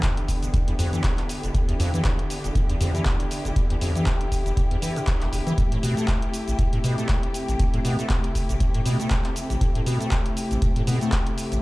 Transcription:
Already playing: string section D3 B3 E4 G4
0.03 kick, clap, closed hi-hat, shaker
0.17 closed hi-hat
0.28 kick, open hi-hat, shaker
0.43 acid bass E1, closed hi-hat, shaker
0.54 acid bass E2, kick, closed hi-hat, shaker
0.68 acid bass E2, closed hi-hat
0.79 acid bass F2, open hi-hat, shaker
0.93 acid bass E3, closed hi-hat, shaker
1.04 kick, clap, closed hi-hat, shaker
1.18 clap, closed hi-hat
1.29 open hi-hat, shaker
1.43 acid bass E1, closed hi-hat, shaker
1.54 acid bass E2, kick, closed hi-hat, shaker
1.69 acid bass E2, closed hi-hat
1.80 acid bass F2, open hi-hat, shaker
1.94 acid bass E3, closed hi-hat, shaker
2.05 kick, clap, closed hi-hat, shaker
2.19 closed hi-hat
2.30 open hi-hat, shaker
2.44 acid bass E1, closed hi-hat, shaker
2.55 acid bass E2, kick, closed hi-hat, shaker
2.69 acid bass E2, closed hi-hat
2.81 acid bass F2, open hi-hat, shaker
2.95 acid bass E3, closed hi-hat, shaker
3.05 kick, clap, closed hi-hat, shaker
3.20 closed hi-hat
3.31 open hi-hat, shaker
3.45 acid bass E1, closed hi-hat, shaker
3.56 acid bass E2, kick, closed hi-hat, shaker
3.70 acid bass E2, closed hi-hat
3.81 acid bass F2, open hi-hat, shaker
3.96 acid bass E3, closed hi-hat, shaker
4.06 kick, clap, closed hi-hat, shaker
4.21 closed hi-hat
4.32 kick, open hi-hat, shaker
4.46 acid bass E1, closed hi-hat, shaker
4.57 acid bass E2, kick, closed hi-hat, shaker
4.71 acid bass E2, closed hi-hat
4.82 acid bass E3, open hi-hat, shaker
4.96 acid bass B2, closed hi-hat, shaker
5.07 kick, clap, closed hi-hat, shaker
5.21 acid bass E1, clap, closed hi-hat
5.33 acid bass E1, open hi-hat, shaker
5.47 acid bass E3, closed hi-hat, shaker
5.58 acid bass A2, string section C3 A3, kick, closed hi-hat, shaker
5.72 acid bass A2, closed hi-hat
5.83 acid bass B2, open hi-hat, shaker
5.97 acid bass A3, closed hi-hat, shaker
6.08 kick, clap, closed hi-hat, shaker
6.22 closed hi-hat
6.34 open hi-hat, shaker
6.48 acid bass A1, closed hi-hat, shaker
6.59 acid bass A2, kick, closed hi-hat, shaker
6.73 acid bass A2, closed hi-hat
6.84 acid bass B2, open hi-hat, shaker
6.98 acid bass A3, closed hi-hat, shaker
7.09 kick, clap, closed hi-hat, shaker
7.23 closed hi-hat
7.34 open hi-hat, shaker
7.48 acid bass A1, closed hi-hat, shaker
7.60 acid bass A2, kick, closed hi-hat, shaker
7.74 acid bass A2, closed hi-hat
7.85 acid bass B2, open hi-hat, shaker
7.99 acid bass A3, closed hi-hat, shaker
8.10 kick, clap, closed hi-hat, shaker
8.24 closed hi-hat
8.35 kick, open hi-hat, shaker
8.49 acid bass A1, closed hi-hat, shaker
8.60 acid bass A2, kick, closed hi-hat, shaker
8.74 acid bass A2, closed hi-hat
8.86 acid bass B2, open hi-hat, shaker
9.00 acid bass A3, closed hi-hat, shaker
9.10 kick, clap, closed hi-hat, shaker
9.24 clap, closed hi-hat
9.36 open hi-hat, shaker
9.50 acid bass A1, closed hi-hat, shaker
9.61 acid bass A2, kick, closed hi-hat, shaker
9.75 acid bass A2, closed hi-hat
9.86 acid bass B2, open hi-hat, shaker
10.01 acid bass A3, closed hi-hat, shaker
10.11 kick, clap, closed hi-hat, shaker
10.26 closed hi-hat
10.37 open hi-hat, shaker
10.51 acid bass A1, closed hi-hat, shaker
10.62 acid bass A2, kick, closed hi-hat, shaker
10.76 acid bass A2, closed hi-hat
10.87 acid bass B2, open hi-hat, shaker
11.01 acid bass A3, closed hi-hat, shaker
11.12 kick, clap, closed hi-hat, shaker
11.27 closed hi-hat
11.38 open hi-hat, shaker
11.52 acid bass A1, closed hi-hat, shaker

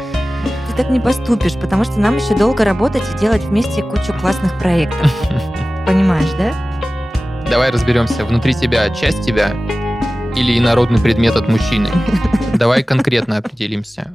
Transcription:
Already playing: clean electric guitar C#3 C#4 F4 C#5
0.14 fingered electric bass C#2, clean electric guitar F4 D#5, kick, closed hi-hat
0.44 clean electric guitar F3 C#5, snare, closed hi-hat
0.76 clean electric guitar D#3, closed hi-hat
1.08 clean electric guitar C#3 C5, closed hi-hat
1.40 fingered electric bass C2, clean electric guitar C3 C5, kick, closed hi-hat
1.72 fingered electric bass C2, clean electric guitar C4, closed hi-hat
2.05 clean electric guitar F#4 G#4, closed hi-hat
2.36 fingered electric bass F#1, clean electric guitar C4, snare, closed hi-hat
2.67 clean electric guitar G#3, closed hi-hat
2.99 clean electric guitar G#4 C5, closed hi-hat
3.32 fingered electric bass D#2, clean electric guitar C3, kick, closed hi-hat
3.64 fingered electric bass D#2, clean electric guitar C#5, closed hi-hat
3.96 fingered electric bass C2, clean electric guitar F#4 D#5, kick, closed hi-hat
4.28 clean electric guitar C4 C5, snare, closed hi-hat
4.60 clean electric guitar G#3, closed hi-hat
4.91 clean electric guitar G#4 A#4, closed hi-hat
5.21 fingered electric bass D#2, clean electric guitar D#3 C#5, kick, closed hi-hat
5.54 fingered electric bass D#2, clean electric guitar F#4, closed hi-hat
5.87 clean electric guitar F#4 A#4, closed hi-hat
6.18 fingered electric bass C#2, clean electric guitar F#4, snare, closed hi-hat
6.50 clean electric guitar C#4, closed hi-hat
6.83 clean electric guitar F#4 C5, closed hi-hat
7.14 fingered electric bass A#1, clean electric guitar D#3, kick, closed hi-hat
7.46 fingered electric bass A#1, clean electric guitar F#4 C#5, closed hi-hat
7.78 fingered electric bass D#2, clean electric guitar F#4 D#5, kick, closed hi-hat
8.10 clean electric guitar D#3 C#5, snare, closed hi-hat
8.42 clean electric guitar F3, closed hi-hat
8.74 clean electric guitar F#3 C5, closed hi-hat
9.06 fingered electric bass G#1, clean electric guitar G#2 C5, kick, closed hi-hat
9.35 fingered electric bass G#1, clean electric guitar D#4, closed hi-hat
9.69 clean electric guitar F#4 G#4, closed hi-hat
9.99 fingered electric bass F#1, clean electric guitar D#4, snare, closed hi-hat
10.32 clean electric guitar C4, closed hi-hat
10.63 clean electric guitar F#4 C5, closed hi-hat
10.93 clean electric guitar G#2, kick
10.97 fingered electric bass D#2, closed hi-hat
11.26 fingered electric bass D#2, clean electric guitar D#4 C#5, closed hi-hat
11.58 fingered electric bass G#1, clean electric guitar F#4 D#5, kick, closed hi-hat
11.90 clean electric guitar C4 C5, high tom
12.06 clean electric guitar D#4
12.21 clean electric guitar C4, kick
12.40 snare
12.54 clean electric guitar F#4

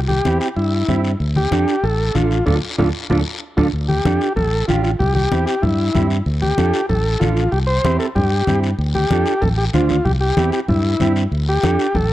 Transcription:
Already playing: fingered electric bass C2
0.08 transistor combo organ G4, high conga
0.25 fingered electric bass E2, clean electric guitar C4 E4 G4, high conga, short guiro
0.40 transistor combo organ G4, short guiro
0.56 fingered electric bass G2, transistor combo organ E4, high conga, long guiro
0.88 fingered electric bass G2, clean electric guitar C4 E4 G4, high conga, short guiro
1.04 short guiro
1.20 fingered electric bass D2, high conga, long guiro
1.36 transistor combo organ G4, high conga
1.51 fingered electric bass F2, clean electric guitar D4 F4 A4, high conga, short guiro
1.68 short guiro
1.83 fingered electric bass A1, transistor combo organ A4, high conga, long guiro
2.14 fingered electric bass A1, clean electric guitar D4 F4 A4, transistor combo organ F4, high conga, short guiro
2.31 short guiro
2.46 fingered electric bass D2, transistor combo organ D4 F4 A4, clean electric guitar D4 F4 A4, low conga, long guiro
2.78 fingered electric bass D2, transistor combo organ D4 F4 A4, clean electric guitar D4 F4 A4, low conga
3.10 fingered electric bass D2, transistor combo organ D4 F4 A4, clean electric guitar D4 F4 A4, low conga, long guiro
3.57 fingered electric bass D2, transistor combo organ D4 F4 A4, clean electric guitar D4 F4 A4, low conga, long guiro
3.73 fingered electric bass D2, high conga, long guiro
3.88 transistor combo organ G4, high conga
4.05 fingered electric bass F2, clean electric guitar D4 F4 A4, high conga, short guiro
4.21 short guiro
4.36 fingered electric bass A1, transistor combo organ A4, high conga, low conga, long guiro
4.68 fingered electric bass A1, clean electric guitar D4 F4 G4, transistor combo organ F4, high conga, short guiro
4.83 transistor combo organ F4, short guiro
4.99 fingered electric bass C2, transistor combo organ G4, high conga, low conga, long guiro
5.15 transistor combo organ G4, high conga
5.32 fingered electric bass E2, clean electric guitar C4 E4 G4, high conga, short guiro
5.46 transistor combo organ G4, short guiro
5.62 fingered electric bass G2, transistor combo organ E4, high conga, low conga, long guiro
5.94 fingered electric bass G2, clean electric guitar C4 E4 G4, high conga, low conga, short guiro
6.10 short guiro
6.26 fingered electric bass D2, high conga, long guiro
6.42 transistor combo organ G4, high conga
6.58 fingered electric bass F2, clean electric guitar D4 F4 A4, high conga, short guiro
6.74 short guiro
6.89 fingered electric bass A1, transistor combo organ A4, high conga, low conga, long guiro
7.20 fingered electric bass A1, clean electric guitar D4 F4 A4, transistor combo organ F4, high conga, short guiro
7.36 short guiro
7.52 fingered electric bass C2, transistor combo organ G4, high conga, long guiro
7.67 transistor combo organ C5
7.84 fingered electric bass E2, clean electric guitar C4 E4 G4, high conga, short guiro
7.99 transistor combo organ A4, short guiro
8.15 fingered electric bass G2, transistor combo organ G4, high conga, low conga, long guiro
8.47 fingered electric bass G2, clean electric guitar C4 E4 G4, high conga, short guiro
8.63 short guiro
8.78 fingered electric bass D2, high conga, long guiro
8.95 transistor combo organ G4, high conga
9.10 fingered electric bass F2, clean electric guitar D4 F4 A4, high conga, short guiro
9.26 short guiro
9.41 fingered electric bass A1, transistor combo organ A4, high conga, low conga, long guiro
9.58 transistor combo organ G4
9.73 fingered electric bass D2, clean electric guitar D4 F4 C5, transistor combo organ F4, high conga, short guiro
9.89 high conga, short guiro
10.05 fingered electric bass C2, transistor combo organ G4, high conga, low conga, long guiro
10.21 transistor combo organ G4
10.37 fingered electric bass E2, clean electric guitar C4 E4 G4, high conga, short guiro
10.52 transistor combo organ G4, short guiro
10.68 fingered electric bass G2, transistor combo organ E4, high conga, low conga, long guiro
11.00 fingered electric bass G2, clean electric guitar C4 E4 G4, high conga, short guiro
11.16 short guiro
11.31 fingered electric bass D2, high conga, long guiro
11.49 transistor combo organ G4
11.63 fingered electric bass F2, clean electric guitar D4 F4 A4, high conga, short guiro
11.79 short guiro
11.94 fingered electric bass A1, transistor combo organ A4, high conga, low conga, long guiro

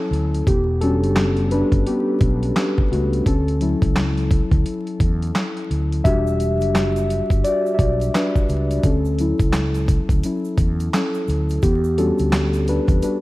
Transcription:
Already playing: synth keys F#3 C#4 E4 A4
0.11 fretless electric bass D2, closed hi-hat
0.34 closed hi-hat
0.47 fretless electric bass E1, synth keys B3 G4, kick, closed hi-hat
0.81 synth keys G3 C#4 D4 F#4 A4, closed hi-hat
1.03 fretless electric bass F#1, closed hi-hat
1.16 snare, clap, closed hi-hat
1.37 closed hi-hat
1.51 synth keys D4 B4, closed hi-hat
1.72 fretless electric bass G1, kick, closed hi-hat
1.87 synth keys B3 G4, closed hi-hat
2.21 fretless electric bass B1, kick, closed hi-hat
2.43 closed hi-hat
2.56 snare, clap, closed hi-hat
2.78 kick
2.92 fretless electric bass C#2, synth keys A3 F#4, closed hi-hat
3.13 closed hi-hat
3.26 fretless electric bass D2, synth keys C#4 A4, kick, closed hi-hat
3.48 closed hi-hat
3.61 synth keys F#3 C#4 E4, closed hi-hat
3.82 fretless electric bass C#2, kick, closed hi-hat
3.96 snare, clap, closed hi-hat
4.17 closed hi-hat
4.31 kick, closed hi-hat
4.51 fretless electric bass D2, kick, closed hi-hat
4.66 closed hi-hat
4.87 closed hi-hat
5.00 fretless electric bass E2, kick, closed hi-hat
5.22 closed hi-hat
5.35 snare, clap, closed hi-hat
5.57 closed hi-hat
5.71 fretless electric bass D2, closed hi-hat
5.92 closed hi-hat
6.04 fretless electric bass E1, synth keys G3 D4 F#4 G4 E5, kick, closed hi-hat, shaker
6.27 shaker
6.40 closed hi-hat, shaker
6.61 fretless electric bass F#1, closed hi-hat, shaker
6.75 snare, clap, closed hi-hat, shaker
6.96 closed hi-hat, shaker
7.10 closed hi-hat, shaker
7.30 fretless electric bass G1, kick, closed hi-hat, shaker
7.44 synth keys F#4 D5, closed hi-hat, shaker
7.66 shaker
7.74 synth keys E5
7.79 fretless electric bass B1, synth keys F#4 D5, kick, closed hi-hat, shaker
8.01 closed hi-hat, shaker
8.15 synth keys D4 B4, snare, clap, closed hi-hat, shaker
8.36 kick, shaker
8.49 fretless electric bass C#2, closed hi-hat, shaker
8.71 closed hi-hat, shaker
8.83 fretless electric bass D2, synth keys C#4 A4, kick, closed hi-hat, shaker
9.05 shaker
9.19 synth keys F#3 C#4 E4, closed hi-hat, shaker
9.39 fretless electric bass C#2, kick, closed hi-hat, shaker
9.53 snare, clap, closed hi-hat, shaker
9.74 closed hi-hat, shaker
9.88 kick, closed hi-hat, shaker
10.09 fretless electric bass D2, kick, closed hi-hat, shaker
10.24 synth keys F#3 C#4 E4, closed hi-hat, shaker
10.45 shaker
10.58 fretless electric bass E2, kick, closed hi-hat, shaker
10.80 closed hi-hat, shaker
10.93 synth keys C#4 A4, snare, clap, closed hi-hat, shaker
11.14 shaker
11.28 fretless electric bass D2, closed hi-hat, shaker
11.49 closed hi-hat, shaker
11.62 fretless electric bass E2, synth keys B3 G4, kick, closed hi-hat, shaker
11.84 shaker
11.98 synth keys G3 C#4 D4 F#4 A4, closed hi-hat, shaker
12.18 fretless electric bass D2, closed hi-hat, shaker
12.33 snare, clap, closed hi-hat, shaker
12.53 closed hi-hat, shaker
12.67 synth keys D4 B4, closed hi-hat, shaker
12.88 fretless electric bass E2, kick, closed hi-hat, shaker
13.02 synth keys G3 D4 F#4 B4, closed hi-hat, shaker

